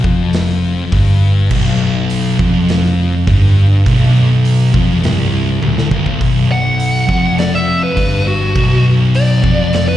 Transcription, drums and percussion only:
0.04 kick loud
0.33 snare loud
0.33 open hi-hat medium
0.49 snare soft
0.92 kick loud
0.92 open hi-hat medium
1.51 kick loud
1.51 crash loud
2.10 open hi-hat medium
2.39 kick loud
2.68 snare loud
2.68 open hi-hat medium
2.85 snare soft
3.27 kick loud
3.27 open hi-hat medium
3.86 kick loud
3.86 open hi-hat medium
4.45 open hi-hat medium
4.74 kick loud
5.04 snare loud
5.04 open hi-hat medium
5.63 high tom medium
5.78 snare medium
5.91 kick medium
6.06 kick medium
6.21 kick loud
6.21 open hi-hat medium
6.80 open hi-hat medium
7.09 kick loud
7.38 snare loud
7.38 open hi-hat medium
7.55 snare soft
7.97 kick loud
7.97 open hi-hat medium
8.56 kick loud
8.56 open hi-hat medium
9.15 open hi-hat medium
9.44 kick loud
9.73 snare loud
9.73 open hi-hat medium

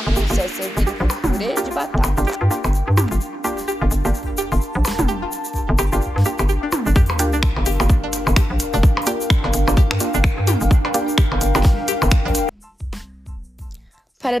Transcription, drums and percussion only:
0.16 shaker medium
0.30 shaker soft
0.40 shaker soft
0.62 shaker medium
0.77 shaker medium
0.87 shaker soft
1.10 percussion blips medium
1.10 shaker medium
1.24 mid tom medium
1.24 shaker soft
1.33 shaker soft
1.57 shaker medium
1.71 shaker soft
1.80 shaker soft
2.04 percussion blips soft
2.04 shaker medium
2.17 shaker medium
2.27 shaker soft
2.51 shaker medium
2.64 percussion blips soft
2.64 shaker soft
2.75 shaker soft
2.97 mid tom medium
2.97 percussion blips medium
2.97 shaker medium
3.11 shaker soft
3.21 shaker soft
3.44 shaker medium
3.58 shaker soft
3.68 shaker soft
3.91 shaker medium
4.05 shaker soft
4.14 shaker soft
4.38 shaker medium
4.52 shaker soft
4.61 shaker soft
4.85 percussion blips medium
4.85 shaker loud
4.99 mid tom medium
4.99 shaker medium
5.09 shaker soft
5.32 shaker medium
5.45 shaker medium
5.55 shaker soft
5.78 percussion blips medium
5.78 shaker medium
5.92 shaker medium
6.01 shaker soft
6.25 shaker medium
6.39 percussion blips soft
6.39 shaker medium
6.49 shaker soft
6.72 mid tom medium
6.72 percussion blips medium
6.72 shaker medium
6.86 shaker medium
6.95 kick loud
6.95 shaker soft
7.10 percussion blips medium
7.19 closed hi-hat medium
7.19 shaker medium
7.33 shaker soft
7.43 finger snap loud
7.43 kick loud
7.43 shaker soft
7.56 percussion blips medium
7.66 closed hi-hat medium
7.66 shaker medium
7.80 percussion blips medium
7.80 shaker medium
7.89 kick loud
7.89 shaker soft
8.13 closed hi-hat loud
8.13 shaker medium
8.27 percussion blips medium
8.27 shaker soft
8.36 finger snap loud
8.36 kick loud
8.36 shaker soft
8.60 closed hi-hat loud
8.60 shaker medium
8.73 shaker soft
8.83 kick loud
8.83 shaker soft
8.97 percussion blips medium
9.06 closed hi-hat loud
9.06 shaker medium
9.21 shaker medium
9.30 finger snap loud
9.30 kick loud
9.30 shaker soft
9.44 percussion blips medium
9.54 closed hi-hat loud
9.54 shaker loud
9.68 percussion blips medium
9.68 shaker medium
9.77 kick loud
9.77 shaker soft
9.91 finger snap medium
10.00 closed hi-hat medium
10.00 shaker loud
10.14 shaker medium
10.24 finger snap medium
10.24 kick loud
10.24 shaker soft
10.47 closed hi-hat loud
10.47 mid tom medium
10.47 shaker loud
10.61 shaker medium
10.71 kick loud
10.71 shaker soft
10.85 percussion blips medium
10.94 closed hi-hat loud
10.94 shaker loud
11.08 shaker medium
11.18 finger snap loud
11.18 kick loud
11.18 shaker soft
11.32 percussion blips medium
11.41 closed hi-hat loud
11.41 shaker loud
11.55 percussion blips medium
11.55 shaker medium
11.64 kick loud
11.64 shaker soft
11.88 closed hi-hat loud
11.88 shaker loud
12.02 percussion blips medium
12.02 shaker medium
12.11 finger snap loud
12.11 kick loud
12.11 shaker soft
12.35 closed hi-hat loud
12.35 shaker loud

